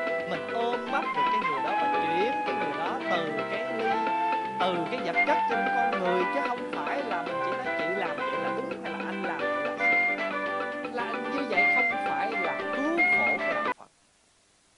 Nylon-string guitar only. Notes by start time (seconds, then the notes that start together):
Already playing: E3
0.08 C4 G4 B4
0.36 E3
0.50 C4 G4 B4
0.88 A2 G3 C4 E4
1.14 G3 C4 E4
1.43 E3
1.56 G3 C4 E4
1.81 E3 B3 D4
1.95 G#2
2.20 E3 B3 D4
2.48 G#2
2.62 E3 B3 D4
2.86 G3 A#3 E4
3.02 C3
3.27 G3 A#3 E4
3.54 G2
3.69 G3 A#3 E4
3.93 C4 E4 A4
4.08 F3
4.34 C4 E4 A4
4.61 C3
4.74 C4 E4 A4
4.98 F3 B3 D4
5.14 G2
5.52 F3 B3 D4
5.67 D3
5.81 F3 B3 D4
6.21 G2 F3 B3 D4
6.58 F3 B3 D4
6.74 D3
6.88 F3 B3 D4
7.27 C3 G3 E4
7.66 G3 B3 E4
7.80 G2
7.95 G3 B3 E4
8.34 C3 G3 B3 E4
8.61 G3 B3 E4
8.88 G2
9.02 G3 B3 E4
9.41 G2 G3 B3 D4
9.79 G3 B3 D4
9.94 D3
10.07 G3 B3 D4
10.47 G2 G3 B3 D4
10.73 G3 B3 D4
11.01 D3
11.14 G3 B3 D4
11.54 A2 G3 C4 D4
11.93 G3 C4 D4
12.08 A2
12.22 G3 C4 D4
12.61 A2 G3 C4 D4
12.86 G3 C4 D4
13.13 A2
13.28 G3 C4 D4
13.67 G2 F3 B3 D4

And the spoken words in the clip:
Mình ôm mấp được cái người đó và chuyển cái người đó từ cái ly, từ cái vật chất cho đến con người, chứ không phải là mình chỉ nói chị làm vậy là đúng hay là anh làm vậy là sai. Là như vậy không phải là cứu khổ của đạo phật.